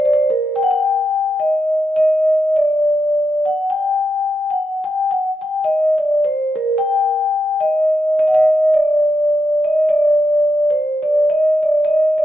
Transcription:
0.05 0.13 D5 medium
0.13 0.29 C5 loud
0.30 0.56 A#4 medium
0.56 0.63 G5 loud
0.63 0.70 F#5 medium
0.71 1.38 G5 loud
1.40 1.95 D#5 medium
1.96 2.55 D#5 loud
2.56 3.47 D5 medium
3.45 3.71 F#5 medium
3.70 4.52 G5 medium
4.50 4.82 F#5 medium
4.84 5.09 G5 medium
5.11 5.24 F#5 medium
5.41 5.65 G5 medium
5.64 5.94 D#5 medium
5.98 6.25 D5 medium
6.24 6.57 C5 medium
6.56 6.80 A#4 medium
6.78 7.62 G5 loud
7.60 8.18 D#5 medium
8.19 8.28 D#5 loud
8.27 8.35 F#5 medium
8.34 8.78 D#5 loud
8.74 9.68 D5 loud
9.64 9.93 D#5 medium
9.89 10.74 D5 loud
10.70 11.05 C5 medium
11.03 11.28 D5 medium
11.30 11.63 D#5 medium
11.63 11.90 D5 medium
11.85 12.20 D#5 medium
12.18 12.24 D5 medium

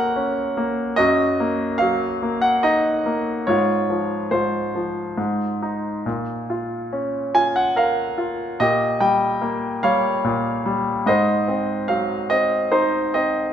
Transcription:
0.00 0.94 F#2 soft
0.00 0.94 F#3 soft
0.00 0.57 A#3 soft
0.00 0.98 F#4 medium
0.00 1.00 A#4 medium
0.00 0.99 C5 medium
0.00 1.00 F#5 medium
0.16 0.95 C#4 soft
0.57 0.97 A#3 soft
0.96 3.44 F#2 medium
0.96 2.18 F#4 medium
0.96 1.82 D#5 medium
1.40 2.21 A#3 soft
1.78 3.44 F#3 soft
1.78 2.37 F5 medium
2.22 3.04 A#3 soft
2.42 2.64 F#5 medium
2.63 3.45 D#4 soft
2.63 3.50 D#5 medium
3.06 3.46 A#3 soft
3.47 4.30 G#2 medium
3.47 4.32 F4 soft
3.47 4.34 C#5 medium
3.90 4.74 F3 soft
4.31 5.16 G#2 soft
4.31 5.60 F4 soft
4.31 5.59 C5 medium
4.75 5.18 F3 soft
5.17 6.04 G#2 soft
5.62 6.05 D#4 soft
6.06 8.55 A#2 soft
6.50 7.33 F4 soft
6.93 8.55 C#4 soft
7.34 8.16 F4 soft
7.34 7.54 G#5 medium
7.56 7.77 F#5 medium
7.76 8.57 A#4 soft
7.76 8.62 F5 medium
8.18 8.58 F4 soft
8.60 10.23 A#2 soft
8.60 9.80 G4 medium
8.60 9.02 D#5 medium
9.00 9.82 G3 soft
9.00 9.85 G5 medium
9.41 11.03 A#3 soft
9.83 10.64 G3 soft
9.83 11.04 C#5 medium
9.83 11.03 F5 medium
10.24 11.05 A#2 soft
10.66 11.06 G3 soft
11.06 13.52 G#2 medium
11.06 12.27 C5 medium
11.06 11.85 D#5 medium
11.48 12.29 C4 soft
11.88 13.52 F#3 soft
11.88 12.31 F5 medium
12.30 13.13 C4 soft
12.30 12.73 D#5 medium
12.72 13.52 D#4 soft
12.72 13.11 C5 medium
13.14 13.52 C4 soft
13.14 13.52 D#5 medium

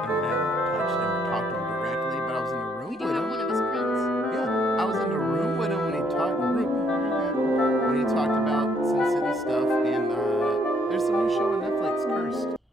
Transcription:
0.07 0.81 F2 soft
0.07 0.82 D3 medium
0.07 0.81 A4 soft
0.07 0.19 A4 medium
0.07 0.82 C6 soft
0.31 0.42 B4 medium
0.55 0.78 C5 medium
0.79 1.53 G2 soft
0.79 1.54 F3 soft
0.79 1.50 G4 soft
0.79 1.30 E5 medium
0.79 1.51 B5 medium
1.28 1.52 D5 medium
1.51 2.74 C3 soft
1.51 2.76 E3 soft
1.51 2.73 G4 soft
1.51 2.73 C5 medium
1.51 2.73 C6 soft
3.00 3.52 E3 soft
3.00 3.46 E4 medium
3.00 3.52 E4 medium
3.00 4.42 G4 medium
3.49 3.76 A2 soft
3.49 3.60 A3 medium
3.49 3.76 A4 soft
3.49 3.77 A4 medium
3.73 4.25 B2 soft
3.73 4.24 B3 medium
3.73 4.22 B3 soft
3.73 4.22 B4 soft
4.22 4.46 C3 medium
4.22 4.47 C4 medium
4.22 4.28 C4 soft
4.22 4.46 C4 soft
4.46 4.94 A2 soft
4.46 4.95 A3 medium
4.46 4.96 A4 medium
4.46 4.93 A4 medium
4.46 5.20 A4 medium
4.93 5.06 G2 soft
4.93 5.20 G3 medium
4.93 5.05 G4 soft
4.93 5.18 G4 soft
5.18 5.89 E2 medium
5.18 5.92 E3 medium
5.18 5.89 E4 medium
5.18 5.91 G4 soft
5.90 6.51 D2 soft
5.90 6.38 D4 medium
5.90 6.61 F4 medium
6.13 6.24 A4 soft
6.13 6.19 F5 medium
6.38 6.65 B3 medium
6.38 6.49 A4 soft
6.38 6.44 F5 soft
6.63 7.22 E2 medium
6.63 7.12 C#4 medium
6.63 7.35 E4 medium
6.87 6.96 G4 soft
6.87 6.93 E5 soft
7.10 7.33 D4 medium
7.10 7.19 G4 soft
7.10 7.16 E5 soft
7.34 7.93 D2 medium
7.34 7.80 C4 medium
7.34 8.05 G4 medium
7.58 7.67 A4 medium
7.58 7.64 F5 medium
7.80 8.06 B3 medium
7.80 7.90 A4 soft
7.80 7.86 F5 medium
8.04 8.63 A2 medium
8.04 8.75 A3 medium
8.04 8.77 F4 medium
8.28 8.37 A4 soft
8.28 8.34 F5 medium
8.51 8.59 A4 soft
8.51 8.57 F5 soft
8.75 9.34 D2 medium
8.75 9.21 D4 medium
8.75 9.21 F4 medium
8.97 9.08 B4 medium
8.97 9.03 G5 medium
9.21 9.32 D4 medium
9.21 9.32 B4 medium
9.21 9.27 G5 soft
9.45 10.05 C3 medium
9.45 9.95 D#4 medium
9.45 10.13 G4 medium
9.70 9.78 C5 soft
9.70 9.76 G5 medium
9.93 10.18 F4 medium
9.93 10.02 C5 soft
9.93 9.99 G5 soft
10.16 10.76 C3 medium
10.16 11.62 F4 medium
10.16 10.65 G#4 medium
10.41 10.49 D5 soft
10.41 10.47 F5 medium
10.64 10.88 D#4 medium
10.64 10.73 D5 soft
10.64 10.70 F5 soft
10.87 11.48 B2 soft
10.87 11.35 F4 medium
11.13 11.21 D5 soft
11.13 11.19 G5 soft
11.35 11.59 G4 medium
11.35 11.46 D5 soft
11.35 11.42 G5 soft
11.60 12.21 C3 medium
11.60 12.09 D#4 medium
11.60 12.35 G4 medium
11.84 11.94 D#5 soft
11.84 11.90 G5 soft
12.08 12.34 A#3 medium
12.08 12.19 D#5 soft
12.08 12.15 G5 soft
12.33 12.56 F2 soft
12.33 12.56 C4 medium
12.33 12.56 G#4 medium

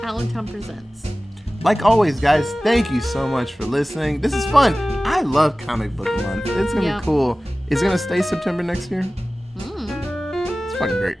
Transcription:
0.00 0.16 F2 medium
0.17 0.33 A#2 medium
0.17 snare medium
0.17 hi-hat pedal medium
0.32 0.46 F#2 medium
0.46 0.59 D#2 medium
0.46 snare soft
0.60 1.02 A2 medium
0.60 brush sweep soft
0.60 snare soft
1.04 1.45 G2 medium
1.04 snare medium
1.04 hi-hat pedal medium
1.46 1.87 G#2 medium
1.46 mid tom soft
1.61 mid tom medium
1.75 mid tom medium
1.88 2.02 A#2 medium
1.88 snare medium
1.88 hi-hat pedal medium
2.02 2.16 G#2 medium
2.16 2.30 F#2 medium
2.16 kick medium
2.16 crash medium
2.31 2.57 G2 medium
2.31 2.63 A#4 medium
2.31 brush sweep soft
2.31 snare soft
2.59 2.78 G4 medium
2.59 muted upright bass stroke soft
2.74 3.16 D#2 medium
2.74 3.05 G#4 medium
2.74 snare medium
2.74 hi-hat pedal medium
3.03 3.46 A#4 medium
3.03 kick medium
3.03 crash medium
3.17 3.59 F2 medium
3.17 brush sweep soft
3.60 3.86 D2 medium
3.60 snare medium
3.60 hi-hat pedal medium
3.88 muted upright bass stroke soft
3.88 snare soft
4.03 4.45 C2 medium
4.03 brush sweep medium
4.03 snare soft
4.31 4.53 G4 medium
4.31 kick medium
4.46 4.87 A#1 medium
4.46 snare medium
4.46 hi-hat pedal medium
4.51 4.79 A4 medium
4.74 5.18 G4 medium
4.74 snare soft
4.88 5.14 F1 medium
4.88 brush sweep soft
4.88 snare soft
5.16 muted upright bass stroke soft
5.30 5.72 A1 medium
5.30 snare medium
5.30 hi-hat pedal medium
5.60 snare soft
5.73 5.99 A#1 medium
5.73 brush sweep soft
5.73 snare soft
6.02 6.22 A#4 loud
6.02 muted upright bass stroke soft
6.02 snare soft
6.16 6.58 A1 medium
6.16 snare medium
6.16 hi-hat pedal medium
6.21 6.47 C5 medium
6.45 6.86 A#4 medium
6.45 snare medium
6.45 ride medium
6.59 7.01 G1 medium
6.59 brush sweep soft
7.02 7.44 D2 medium
7.02 snare medium
7.02 hi-hat pedal medium
7.45 7.86 C2 medium
7.45 brush sweep soft
7.45 snare soft
7.75 7.94 A#4 medium
7.87 8.29 G2 medium
7.87 snare medium
7.87 hi-hat pedal medium
7.93 8.18 C5 medium
8.16 snare soft
8.20 8.58 D#5 loud
8.30 8.57 F2 medium
8.30 brush sweep medium
8.30 snare soft
8.59 muted upright bass stroke soft
8.73 9.15 C3 medium
8.73 snare medium
8.73 hi-hat pedal medium
9.01 snare soft
9.16 9.58 A#2 medium
9.16 brush sweep soft
9.16 snare soft
9.58 9.73 D#2 medium
9.58 snare medium
9.58 hi-hat pedal medium
9.73 9.87 D2 medium
9.87 10.01 A#1 medium
9.87 10.07 C#4 medium
9.87 snare soft
10.01 10.43 F2 medium
10.01 10.31 D4 medium
10.01 brush sweep soft
10.01 snare soft
10.33 10.50 F4 medium
10.45 10.86 D2 medium
10.45 snare medium
10.45 hi-hat pedal medium
10.49 10.76 A4 medium
10.73 10.92 C5 loud
10.73 snare soft
10.88 11.08 A1 medium
10.88 11.08 B4 medium
10.88 brush sweep soft
10.88 snare soft

